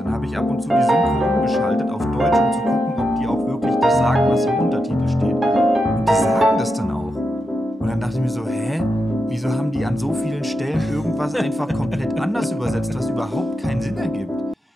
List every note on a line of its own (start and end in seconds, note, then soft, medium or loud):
0.05 0.32 D2 medium
0.36 0.57 A3 medium
0.36 0.57 A#3 medium
0.36 0.58 C4 medium
0.36 0.57 F4 medium
0.36 0.58 G4 medium
0.70 0.90 A3 medium
0.70 0.91 A#3 medium
0.70 0.91 C4 medium
0.70 0.91 F4 medium
0.70 0.91 G4 medium
0.70 0.89 C5 medium
0.70 0.89 D5 medium
0.70 0.88 F5 medium
0.89 1.19 A#4 loud
0.89 1.19 F5 medium
0.89 1.19 G5 medium
0.89 1.19 A#5 loud
1.03 1.30 D2 medium
1.20 1.35 G4 medium
1.20 1.51 C5 medium
1.20 1.51 D5 medium
1.20 1.51 G5 medium
1.36 1.56 A3 medium
1.36 1.56 A#3 medium
1.36 1.56 C4 medium
1.36 1.56 F4 medium
1.36 1.53 G4 medium
1.53 1.66 G4 medium
1.53 1.65 C5 medium
1.53 1.66 D5 medium
1.53 1.65 G5 medium
1.68 1.88 A3 medium
1.68 1.88 A#3 medium
1.68 1.88 C4 medium
1.68 1.88 F4 medium
1.68 1.88 G4 medium
2.00 2.27 D2 medium
2.00 2.27 D3 medium
2.20 2.31 F4 medium
2.20 2.31 C5 medium
2.20 2.31 D5 medium
2.20 2.31 F5 medium
2.31 2.52 A3 medium
2.31 2.52 A#3 medium
2.31 2.52 C4 medium
2.31 2.52 F4 medium
2.31 2.52 G4 medium
2.31 2.62 A#4 medium
2.31 2.62 F5 medium
2.31 2.62 G5 medium
2.31 2.61 A#5 loud
2.64 2.85 A3 medium
2.64 2.85 A#3 medium
2.64 2.85 C4 medium
2.64 2.85 F4 medium
2.64 2.85 G4 medium
2.64 2.95 C5 medium
2.64 2.95 D5 medium
2.64 2.95 G5 medium
2.98 3.24 A#1 medium
2.98 3.16 G4 medium
2.98 3.16 G5 medium
3.28 3.49 G#3 medium
3.28 3.49 A#3 medium
3.28 3.49 C4 medium
3.28 3.49 C#4 medium
3.28 3.49 D#4 medium
3.62 3.82 G#3 medium
3.62 3.82 A#3 medium
3.62 3.82 C4 medium
3.62 3.82 C#4 medium
3.62 3.82 D#4 medium
3.62 3.81 G4 medium
3.62 3.81 G5 medium
3.82 4.12 A#4 medium
3.82 4.12 D#5 medium
3.82 4.11 F5 medium
3.82 4.11 A#5 loud
3.93 4.20 F1 medium
4.15 4.44 G#4 medium
4.15 4.44 D#5 medium
4.15 4.44 F5 medium
4.15 4.44 G#5 loud
4.25 4.46 G#3 medium
4.25 4.46 A#3 medium
4.25 4.46 C4 medium
4.25 4.46 C#4 medium
4.25 4.46 D#4 medium
4.47 4.54 G4 medium
4.47 4.54 G5 loud
4.58 4.79 G#3 medium
4.58 4.78 A#3 medium
4.58 4.78 C4 medium
4.58 4.79 C#4 medium
4.58 4.79 D#4 medium
4.90 5.17 F1 medium
5.21 5.42 G#3 medium
5.21 5.42 A#3 medium
5.21 5.42 C4 medium
5.21 5.42 C#4 medium
5.21 5.42 D#4 medium
5.42 5.54 G#4 medium
5.42 5.54 D#5 medium
5.42 5.54 F5 medium
5.42 5.54 G#5 loud
5.53 5.74 G#3 medium
5.53 5.75 A#3 medium
5.53 5.75 C4 medium
5.53 5.74 C#4 medium
5.53 5.75 D#4 medium
5.53 5.74 F4 medium
5.53 5.74 C5 medium
5.53 5.74 C#5 medium
5.53 5.74 F5 medium
5.75 5.86 G4 medium
5.75 5.86 G5 loud
5.85 6.13 A1 medium
6.07 6.19 A#4 medium
6.07 6.19 E5 medium
6.07 6.19 G5 medium
6.07 6.19 A#5 loud
6.17 6.39 G3 medium
6.17 6.39 A3 medium
6.17 6.39 A#3 medium
6.17 6.39 C#4 medium
6.22 6.40 G4 medium
6.22 6.40 C#5 medium
6.22 6.39 G5 loud
6.41 6.48 A4 medium
6.41 6.48 C#5 medium
6.41 6.48 E5 medium
6.41 6.48 A5 loud
6.50 6.72 G3 medium
6.50 6.72 A3 medium
6.50 6.72 A#3 medium
6.50 6.72 C#4 medium
6.82 7.10 D2 medium
7.15 7.36 G3 medium
7.15 7.36 C4 soft
7.15 7.37 D4 soft
7.15 7.37 E4 medium
7.47 7.69 G3 medium
7.47 7.69 C4 soft
7.47 7.69 D4 soft
7.47 7.69 E4 medium
7.80 8.08 A1 medium
8.14 8.34 G3 medium
8.14 8.34 C4 soft
8.14 8.35 D4 soft
8.14 8.35 E4 medium
8.45 8.66 G3 medium
8.45 8.66 C4 soft
8.45 8.67 D4 soft
8.45 8.67 E4 medium
8.79 9.06 A1 medium
8.79 9.06 A2 medium
9.10 9.31 G3 medium
9.10 9.31 C4 soft
9.10 9.31 D4 soft
9.10 9.31 E4 medium
9.43 9.64 G3 medium
9.43 9.64 C4 soft
9.43 9.64 D4 medium
9.43 9.64 E4 medium
9.75 10.03 A1 medium
10.08 10.28 G3 medium
10.08 10.29 C4 soft
10.08 10.29 D4 soft
10.08 10.29 E4 medium
10.40 10.61 G3 medium
10.40 10.61 C4 soft
10.40 10.61 D4 soft
10.40 10.61 E4 medium
10.73 11.00 A1 medium
11.04 11.25 G3 medium
11.04 11.25 C4 soft
11.04 11.25 D4 soft
11.04 11.25 E4 medium
11.37 11.58 G3 medium
11.37 11.58 C4 soft
11.37 11.58 D4 soft
11.37 11.58 E4 medium
11.70 11.97 A1 medium
12.03 12.23 G3 medium
12.03 12.23 C4 soft
12.03 12.23 D4 soft
12.03 12.23 E4 medium
12.34 12.55 G3 medium
12.34 12.55 C4 soft
12.34 12.55 D4 soft
12.34 12.55 E4 medium
12.65 12.93 A1 medium
12.98 13.19 G3 medium
12.98 13.20 C4 soft
12.98 13.20 D4 soft
12.98 13.20 E4 medium
13.31 13.52 G3 medium
13.31 13.52 C4 soft
13.31 13.52 D4 medium
13.31 13.52 E4 medium
13.63 13.91 A1 medium
13.96 14.17 G3 medium
13.96 14.17 C4 soft
13.96 14.17 D4 soft
13.96 14.17 E4 medium
14.29 14.49 G3 medium
14.29 14.49 C4 soft
14.29 14.49 D4 soft
14.29 14.49 E4 medium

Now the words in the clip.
Dann habe ich ab und zu die Synchro umgeschaltet auf Deutsch, um zu gucken, ob die auch wirklich das sagen, was im Untertitel steht. Und die sagen das dann auch. Und dann dachte ich mir so, hä? Wieso haben die an so vielen Stellen irgendwas einfach komplett anders übersetzt, was überhaupt keinen Sinn ergibt?